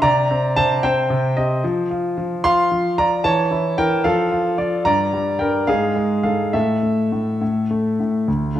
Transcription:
grand piano
0.02 C3 D5 A#5
0.31 C4
0.56 C3 C5 A5
0.83 C4 C5 G5
1.10 C3
1.37 C4 G4 D#5
1.64 F3
1.90 F4
2.18 F3
2.44 F4 F5 C6
2.72 F3
2.98 F4 D5 A#5
3.24 E3 C#5 A5
3.51 E4
3.78 E3 A#4 G5
4.04 F3 A4 F5
4.32 F4
4.58 F3 F4 D5
4.85 G2 D5 A#5
5.13 G3
5.39 G2 A#4 G5
5.67 G#2 G#4 F5
5.96 G#3
6.23 G#2 A4 F5
6.53 A2 A4 E5
6.83 A3
7.12 A2
7.41 A2
7.71 A3
8.00 A2
8.28 D2
8.55 A3 D4 F4

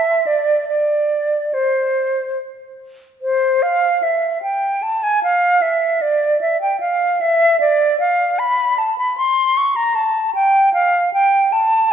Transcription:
flute
Already playing: E5
0.27 D5
0.68 D5
1.54 C5
3.22 C5
3.63 F5
4.03 E5
4.42 G5
4.83 A5
5.03 G#5
5.23 F5
5.62 E5
6.02 D5
6.41 E5
6.62 G5
6.80 F5
7.21 E5
7.61 D5
8.00 F5
8.39 B5
8.78 A5
8.98 B5
9.17 C6
9.57 C#6
9.76 A#5
9.95 A5
10.35 G5
10.74 F5
11.14 G5
11.53 A5

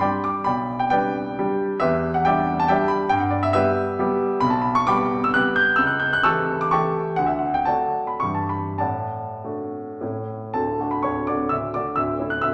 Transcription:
grand piano
0.00 G3 D4 G4 D5 G5 B5
0.24 D6
0.44 B1 D5 G5 B5
0.79 G5
0.90 G3 D4 G4 B4 D5 G5
1.39 G3 D4 G4
1.80 E2 G4 B4 E5
2.14 F#5
2.25 G3 D4 G4 D5 E5 G5
2.60 A5
2.68 G3 D4 G4 D5 E5 G5
2.88 B5
3.09 G2 G5
3.20 F#5
3.31 D5
3.43 E5
3.53 G3 B3 G4 B4 E5
3.99 G3 B3 G4
4.40 B1 B5
4.50 A5
4.62 B5
4.75 C#6
4.87 G3 B3 G4 G5 B5 D6
5.24 E6
5.34 G3 B3 G4 F#6
5.56 G6
5.76 C#2 E6
5.87 F#6
6.00 G6
6.13 F#6
6.23 E3 A3 G4 A5 C#6 E6
6.61 D6
6.71 E3 A3 G4 G5 A5 C#6
7.16 D2 F#5
7.26 E5
7.39 F#5
7.54 G5
7.65 F#3 A3 F#4 D5 F#5 A5
8.07 B5
8.20 G2 E3 G3 G4 C#6
8.35 A5
8.49 B5
8.78 A2 D5 F#5 A5
9.44 A3 D4 F#4
10.01 A2 A3 C#4 E4
10.54 D1 D2 A4 A5
10.80 A3 D4 F#4
10.91 B5
11.03 D1 D2 C#5 C#6
11.27 A3 D4 F#4 D5 D6
11.49 D1 D2 E5 E6
11.74 A3 D4 F#4 D5 D6
11.96 D1 D2 E5 E6
12.19 A3 C#4 E4
12.30 F#6
12.42 D1 D2 E5 E6

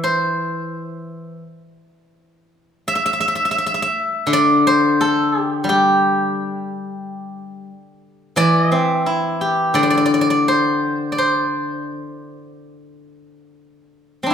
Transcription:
guzheng
Already playing: E3 D5 E5
0.04 C5
2.88 E5
2.95 E5
3.06 E5
3.13 E5
3.20 E5
3.28 E5
3.35 E5
3.45 E5
3.51 E5
3.58 E5
3.66 E5
3.74 E5
3.82 E5
4.27 D3
4.33 D5
4.67 C5
5.01 A4
5.41 G4
5.64 G3
5.69 G4
8.36 E3 D5
8.62 D#5
8.72 C4
8.77 E5
9.06 E4
9.41 G4
9.74 D3 D5
9.83 D5
9.90 D5
9.97 D5
10.06 D5
10.14 D5
10.21 D5
10.30 D5
10.48 C5
11.12 D5
11.18 C5
14.23 C4 D4
14.30 E4

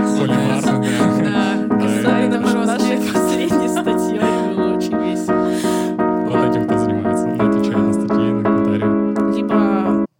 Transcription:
felt piano
Already playing: G#3 B3 D#4
0.28 G#3 B3 D#4
0.64 G#3 B3 D#4
0.99 G#3 B3 D#4
1.35 G#3 B3 D#4
1.70 G#3 B3 D#4
2.06 G#3 B3 D#4
2.43 G#3 B3 D#4
2.79 G#3 B3 D#4
3.14 F#3 A#3 D#4
3.50 F#3 A#3 D#4
3.86 F#3 A#3 D#4
4.22 F#3 A#3 D#4
4.57 F#3 A#3 D#4
4.92 F#3 A#3 D#4
5.28 F#3 A#3 D#4
5.63 F#3 A#3 D#4
5.98 F#3 A#3 D#4
6.34 F#3 A#3 D#4
6.68 F#3 A#3 D#4
7.05 F#3 A#3 D#4
7.39 G#3 C#4 E4
7.74 G#3 C#4 E4
8.10 G#3 C#4 E4
8.45 G#3 C#4 E4
8.82 G#3 C#4 E4
9.15 G#3 C#4 E4
9.51 G#3 C#4 E4
9.85 G#3 C#4 E4

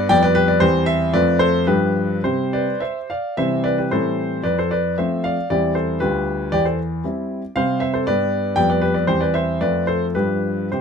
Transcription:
grand piano
0.09 F2 G3 B3 G4 D5 G5
0.23 B4 D5
0.35 G4 B4
0.48 B4 D5
0.60 E2 G3 C4 G4 C5
0.86 C5 E5
1.13 F2 A3 C4 F4 B4 D5
1.39 A4 C5
1.67 G2 F3 G3 D4 G4 B4
2.24 C3 G3 C4 G4 C5
2.53 B4 D5
2.80 C5 E5
3.10 D5 F5
3.37 C3 E3 G3 C4 C5 E5
3.64 B4 D5
3.78 G4 B4
3.91 A2 E3 G3 C4 A4 C5
4.43 F2 B4 D5
4.59 A4 C5
4.71 B4 D5
4.98 F3 A3 C4 C5 E5
5.24 D5 F5
5.50 E2 G3 C4 E4 G4 D5
5.75 A4 C5
6.00 D2 G3 D4 F4 G4 B4
6.52 E2 G4 D5
6.65 A4 C5
7.04 G3 C4 E4
7.56 C3 G3 C4 G4 C5 F5
7.80 C5 E5
7.94 A4 C5
8.07 G2 G3 B3 G4 B4 D5
8.56 F2 G3 B3 G4 D5 G5
8.70 B4 D5
8.82 G4 B4
8.94 B4 D5
9.07 E2 G3 C4 G4 C5
9.21 B4 D5
9.34 C5 E5
9.61 F2 A3 C4 F4 B4 D5
9.87 A4 C5
10.15 G2 F3 G3 D4 G4 B4
10.72 C3 G4 C5

